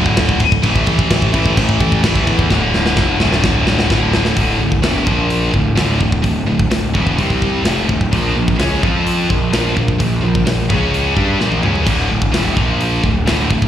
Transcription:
Already playing: picked electric bass D1, distorted electric guitar D2 A2 D3
0.06 kick
0.17 picked electric bass D1, kick, snare, crash
0.29 kick
0.40 kick, crash
0.52 kick
0.63 picked electric bass A1, distorted electric guitar A2 E3 A3, kick, crash
0.76 kick
0.86 picked electric bass A1, kick, crash
0.99 kick
1.10 picked electric bass A1, kick, snare, crash
1.22 kick
1.32 picked electric bass A1, distorted electric guitar A2 E3 A3, kick, crash
1.46 kick
1.57 picked electric bass A1, kick, crash
1.69 kick
1.80 picked electric bass A1, kick, crash
1.92 kick
2.03 picked electric bass A1, distorted electric guitar A2 E3 A3, kick, snare, crash
2.16 kick
2.27 picked electric bass E2, kick, crash
2.39 kick
2.50 picked electric bass D1, distorted electric guitar D2 A2 D3, kick, snare
2.74 picked electric bass D1, snare
2.86 snare
2.97 picked electric bass F1, kick, snare
3.19 picked electric bass D1, distorted electric guitar D2 A2 D3, snare
3.33 snare
3.44 picked electric bass D1, kick, snare
3.67 picked electric bass D1, snare
3.79 snare
3.89 picked electric bass D1, distorted electric guitar D2 A2 D3, kick, snare
4.13 snare
4.25 snare
4.36 picked electric bass D1, distorted electric guitar D2 A2 D3, kick, open hi-hat
4.59 picked electric bass D1, distorted electric guitar D2 A2
4.72 kick
4.82 picked electric bass E1, distorted electric guitar E2 B2 E3, snare, open hi-hat
5.06 picked electric bass A#1, distorted electric guitar A#2 F3 A#3, kick
5.30 open hi-hat
5.52 picked electric bass D1, distorted electric guitar D2 A2, kick
5.76 picked electric bass D1, distorted electric guitar D2 A2 D3, snare, open hi-hat
5.99 picked electric bass D1, distorted electric guitar D2 A2, kick
6.12 kick
6.23 picked electric bass D1, distorted electric guitar D2 A2, kick, open hi-hat
6.47 picked electric bass D1, distorted electric guitar D2 A2
6.59 kick
6.71 picked electric bass D1, distorted electric guitar D2 A2, snare, open hi-hat
6.93 picked electric bass E1, distorted electric guitar E2 B2 E3, kick
7.07 kick
7.17 picked electric bass C2, distorted electric guitar C3 G3 C4, kick, open hi-hat
7.30 kick
7.42 kick
7.64 picked electric bass F1, distorted electric guitar F2 C3 F3, snare, open hi-hat
7.88 picked electric bass D1, distorted electric guitar D2 A2, kick
8.01 kick
8.11 picked electric bass A#1, distorted electric guitar A#2 F3 A#3, kick, open hi-hat
8.36 picked electric bass A#1, distorted electric guitar A#2 F3
8.48 kick
8.59 picked electric bass C#2, distorted electric guitar C#3 G#3 C#4, snare, open hi-hat
8.82 picked electric bass F2, distorted electric guitar F3 C4 F4, kick
9.07 open hi-hat
9.30 picked electric bass A#1, distorted electric guitar A#2 F3, kick
9.52 picked electric bass A#1, distorted electric guitar A#2 F3 A#3, snare, open hi-hat
9.76 picked electric bass A#1, distorted electric guitar A#2 F3, kick
9.88 kick
9.99 picked electric bass A#1, distorted electric guitar A#2 F3, kick, open hi-hat
10.22 picked electric bass A#1, distorted electric guitar A#2 F3
10.35 kick
10.46 picked electric bass A#1, distorted electric guitar A#2 F3, snare, open hi-hat
10.69 picked electric bass C#2, distorted electric guitar C#3 G#3 C#4, kick
10.94 open hi-hat
11.15 picked electric bass G2, distorted electric guitar G3 D4 G4, kick
11.39 picked electric bass A#1, distorted electric guitar A#2 F3 A#3, snare
11.52 high tom
11.62 picked electric bass C#2, distorted electric guitar C#3 G#3 C#4, mid tom
11.75 floor tom
11.85 picked electric bass D1, distorted electric guitar D2 A2 D3, kick, open hi-hat, crash
12.09 picked electric bass D1, distorted electric guitar D2 A2
12.22 kick
12.32 picked electric bass E1, distorted electric guitar E2 B2 E3, snare, open hi-hat
12.56 picked electric bass A#1, distorted electric guitar A#2 F3 A#3, kick
12.81 open hi-hat
13.03 picked electric bass D1, distorted electric guitar D2 A2, kick
13.26 picked electric bass D1, distorted electric guitar D2 A2 D3, snare, open hi-hat
13.50 picked electric bass D1, distorted electric guitar D2 A2, kick
13.62 kick

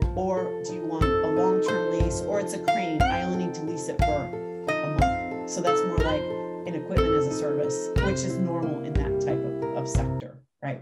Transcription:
0.02 steel-string acoustic guitar F3, kick
0.37 steel-string acoustic guitar A4
0.69 steel-string acoustic guitar D#4
1.01 steel-string acoustic guitar C4, resonator guitar played with a steel bar A4, kick
1.36 steel-string acoustic guitar D#4
1.68 steel-string acoustic guitar A4, resonator guitar played with a steel bar C5
2.00 steel-string acoustic guitar F3, kick
2.34 steel-string acoustic guitar A4
2.67 steel-string acoustic guitar D#4, resonator guitar played with a steel bar F5
3.00 steel-string acoustic guitar C4, resonator guitar played with a steel bar G5, kick
3.34 steel-string acoustic guitar A4
3.67 steel-string acoustic guitar A4
3.99 steel-string acoustic guitar F3, resonator guitar played with a steel bar F5, kick
4.33 steel-string acoustic guitar A4
4.67 steel-string acoustic guitar D#4, resonator guitar played with a steel bar D#5
4.99 steel-string acoustic guitar C4, resonator guitar played with a steel bar F5, kick
5.31 steel-string acoustic guitar A4
5.67 steel-string acoustic guitar D#4, resonator guitar played with a steel bar A4
5.98 steel-string acoustic guitar F3, resonator guitar played with a steel bar C5, kick
6.30 steel-string acoustic guitar A4
6.65 steel-string acoustic guitar D#4
6.95 steel-string acoustic guitar C4, resonator guitar played with a steel bar A4, kick
7.30 steel-string acoustic guitar D#4
7.64 steel-string acoustic guitar D#4
7.96 steel-string acoustic guitar C3, resonator guitar played with a steel bar C5, kick
8.30 steel-string acoustic guitar E4
8.62 steel-string acoustic guitar A#3
8.95 steel-string acoustic guitar G3, kick
9.30 steel-string acoustic guitar E4
9.62 steel-string acoustic guitar A#4
9.95 steel-string acoustic guitar C3, kick

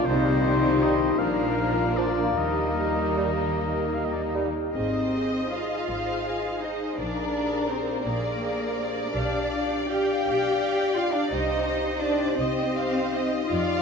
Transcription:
0.06 double bass section C2, harp C3, cello section C3, viola section D#3, french horn section G3 D#4, violin section G3 C4, flute D#4, oboe C5, trumpet C5
0.24 harp D#4
0.43 harp G3
0.62 harp G4
0.81 bassoon G3, clarinet D#4, flute G4, harp D#5, oboe D#5
1.00 harp G4
1.18 double bass section A#1, cello section A#2, harp A#2, french horn section F3 D4, viola section F3, violin section A#3 D4, trumpet A#4, flute A#4, oboe F5
1.38 harp D4
1.57 harp F4
1.76 harp A#4
1.96 bassoon F3, clarinet D4, flute F4, oboe D5, harp D5
2.16 harp F5
2.37 double bass section D#2, harp D#3, cello section D#3, french horn section G3 D#4, viola section G3, violin section D#4, flute G4, oboe D#5
2.41 violin section A#3
2.58 harp D#4
2.77 harp G4
2.97 harp A#4
3.16 bassoon G3, clarinet D#4, harp D#5
3.35 harp G5
3.75 harp G5
3.93 harp D#5, oboe F5
4.05 oboe D#5
4.13 harp A#4, oboe D5
4.23 oboe D#5
4.33 bassoon G3, clarinet D#4, harp G4
4.54 harp D#4
4.73 double bass section G#1, harp G#2, cello section C4, viola section G#4 D#5, violin section C5 D#5
4.94 harp D#4
5.13 harp G#4, viola section G#4 D#5
5.33 harp C5
5.53 cello section F4, viola section G#4 D#5, harp D#5, violin section F5
5.71 harp G#5
5.89 double bass section G#1, viola section G#4 D#5, violin section C5, harp C6
6.09 harp G#5
6.25 viola section G#4 D#5, violin section G#4, harp D#5
6.44 harp C5
6.62 cello section D#4, harp G#4, viola section G#4 D#5, violin section C5 D#5
6.80 harp D#4
6.97 double bass section A#1, harp A#2, cello section D4, viola section G#4 D5, violin section A#4 D5
7.17 harp D4
7.35 harp G4, viola section G#4 D5
7.52 harp C5
7.69 cello section C4, viola section G#4 D5, violin section C5
7.87 harp G5
8.05 double bass section A#1, cello section A#3, viola section G#4 D5, violin section A#4 D5, harp C6
8.40 viola section G#4 D5, harp D5
8.58 harp C5
8.76 harp G4, viola section G#4 D5
8.94 harp D4
9.13 double bass section B1, harp B2, cello section D4, viola section G4 F5, violin section D5
9.32 harp D4
9.51 harp F4, viola section G4 F5
9.71 harp G4
9.89 viola section G4 F5, cello section G4, harp D5, violin section G5
10.08 harp F5
10.25 double bass section B1, viola section G4 F5, violin section D5, harp G5
10.43 harp F5
10.60 viola section G4 F5, harp D5
10.78 harp G4
10.96 cello section F4, harp F4, viola section G4 F5, violin section F5
11.14 harp D4, cello section D4, violin section D5
11.30 double bass section C2, harp C3, cello section D#4, viola section G4 D#5, violin section C5 D#5
11.48 harp C4
11.65 harp D#4, viola section G4 D#5
11.84 harp G4
12.00 cello section D4, viola section G4 D#5, harp C5, violin section D5
12.35 double bass section C2, cello section C4, viola section G4 D#5, violin section C5 D#5, harp G5
12.54 harp D#5
12.73 viola section G4 D#5, violin section F5
12.92 harp G4
13.11 harp D#4, viola section G4 D#5, violin section D#5
13.32 harp C4
13.49 harp F2, double bass section F2, cello section F4, violin section D5 F5
13.68 harp C4

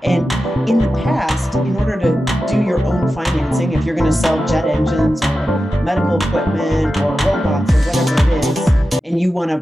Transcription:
0.06 fingered electric bass C3, clav E3 G3 B3 D4, clean electric guitar E4 B4 D5, tambourine, low conga
0.20 tambourine, high conga
0.31 fingered electric bass C2, clap, tambourine
0.44 clav E3 G3 B3 D4, clean electric guitar E4 B4 D5
0.56 fingered electric bass C3, clav E3 G3 B3 D4, tambourine
0.69 clav E3 G3 B3 D4, tambourine
0.80 fingered electric bass C2, tambourine
0.93 clean electric guitar E4 B4 D5, high conga
1.05 fingered electric bass C3, clav E3 G3 B3 D4, tambourine
1.18 muted fingered electric bass stroke, tambourine
1.29 fingered electric bass C2, muted clean electric guitar stroke, clap, tambourine
1.42 clean electric guitar E4 B4 D5
1.53 fingered electric bass C3, clav E3 G3 B3 D4, tambourine, high conga
1.67 muted clean electric guitar stroke, tambourine
1.79 fingered electric bass C2, analog polysynth D5
1.93 analog polysynth D5
2.03 fingered electric bass C3, clav G3 A3 C4 E4, clean electric guitar F4 A4 E5, analog polysynth E5, tambourine, low conga
2.16 tambourine, high conga
2.27 fingered electric bass C2, clap, tambourine
2.41 clav G3 A3 C4 E4, clean electric guitar F4 A4 E5
2.52 fingered electric bass C3, clav G3 A3 C4 E4, tambourine
2.66 clav G3 A3 C4 E5, tambourine
2.77 fingered electric bass C2
2.90 clean electric guitar F4 A4 E5, high conga
3.01 fingered electric bass C3, clav G3 A3 C4 E4, tambourine
3.15 muted fingered electric bass stroke
3.26 fingered electric bass C2, muted clean electric guitar stroke, clap
3.39 clean electric guitar F4 A4 E5
3.51 fingered electric bass C3, clav G3 A3 C4 E4, tambourine, high conga
3.64 muted clean electric guitar stroke, tambourine
3.75 fingered electric bass D2, tambourine
3.99 fingered electric bass A1, clav F3 A3 C4 E4, clean electric guitar F4 C5 E5, tambourine, low conga
4.13 tambourine, high conga
4.25 fingered electric bass D2, clap, tambourine
4.38 clav F3 A3 C4 E4, clean electric guitar F4 C5 E5
4.49 fingered electric bass A1, clav F3 A3 C4 E4, tambourine
4.63 clav F3 A3 C4 E5, tambourine
4.74 fingered electric bass D2, tambourine
4.86 clean electric guitar F4 C5 E5, high conga
4.98 fingered electric bass A1, clav F3 A3 C4 E4, tambourine
5.12 tambourine
5.22 fingered electric bass D2, muted clean electric guitar stroke, clap
5.36 clean electric guitar F4 C5 E5
5.47 fingered electric bass G2, clav F3 A3 C4 D4, clean electric guitar A4 C5 F5, tambourine, high conga
5.60 tambourine
5.72 fingered electric bass G1, analog polysynth D5, tambourine
5.85 analog polysynth D5, tambourine
5.96 fingered electric bass G2, clav F3 A3 C4 D4, clean electric guitar A4 C5 F5, tambourine, low conga
6.10 tambourine, high conga
6.22 fingered electric bass G1, clap, tambourine
6.34 clav F3 A3 C4 D4, clean electric guitar A4 C5 F5
6.46 fingered electric bass G2, clav F3 A3 C4 D4, tambourine
6.59 clav F3 A3 C4 D4, tambourine
6.71 fingered electric bass G1, tambourine
6.84 clean electric guitar A4 C5 F5, tambourine, high conga
6.94 fingered electric bass G2, clap, tambourine
7.08 clav F3 A3 C4 D4, muted fingered electric bass stroke, tambourine
7.20 fingered electric bass G1, muted clean electric guitar stroke, clap
7.33 clav F3 A3 C4 D4, clean electric guitar A4 C5 F5, tambourine
7.44 fingered electric bass G2, clav F3 A3 C4 D4, tambourine, high conga
7.58 muted clean electric guitar stroke, tambourine
7.69 fingered electric bass C2, clean electric guitar E4 B4 C5 D5, kick, crash, shaker
7.83 closed hi-hat
7.93 fingered electric bass C3, clav E3 G3 B3 D4, open hi-hat, shaker
8.07 clean electric guitar E4 B4 C5 D5, closed hi-hat, shaker
8.18 fingered electric bass C2, kick, clap, shaker
8.31 clav E3 G3 B3 D4
8.42 fingered electric bass C3, clav E3 G3 B3 D4, open hi-hat, shaker
8.56 clav E3 G3 D4, closed hi-hat, shaker
8.67 fingered electric bass C2, clean electric guitar E4 B4 C5 D5, kick, shaker
8.91 fingered electric bass C3, clav E3 G3 B3 D4, muted clean electric guitar stroke, open hi-hat, shaker

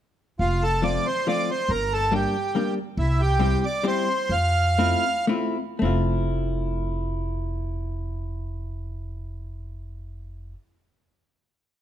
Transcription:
0.39 upright bass F1, accordion F4
0.63 accordion A4
0.82 hollow-body jazz guitar F3 A3 C4 F4, accordion D5
1.06 accordion C5
1.27 hollow-body jazz guitar F3 A3 C4 F4, accordion D5
1.51 accordion C5
1.69 upright bass G1, accordion A#4
1.93 accordion A4
2.12 hollow-body jazz guitar G3 A#3 D4 G4, accordion G4
2.55 hollow-body jazz guitar G3 A#3 D4 G4
2.97 upright bass C2, accordion E4
3.21 accordion G4
3.39 hollow-body jazz guitar G3 C4 E4 G4
3.65 accordion D5
3.83 hollow-body jazz guitar G3 C4 E4 G4, accordion C5
4.29 upright bass F2, accordion F5
4.78 hollow-body jazz guitar A3 C4 E4 F4
5.27 hollow-body jazz guitar A3 C4 E4 F4
5.79 upright bass F1, hollow-body jazz guitar A3 C4 E4
5.85 hollow-body jazz guitar F4

